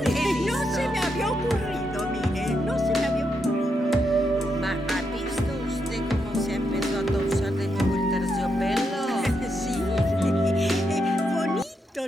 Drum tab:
CC |x---------------|----------------|----------------|
HH |x-x-x-x-x-x-x-x-|x-x-x-x-x-x-x-x-|x-x-x-x-x-x-x-x-|
SD |----o-------o---|----o-------o---|----o-------o---|
BD |o-----o--o------|o-----o--o---oo-|o-----o--o------|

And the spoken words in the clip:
è listo. no se me había ocurrido, mire, no se me había ocurrido. Ma ha visto usted cómo se ha empezado a usar de nuevo el terciopelo? Sí, Eh, bonitos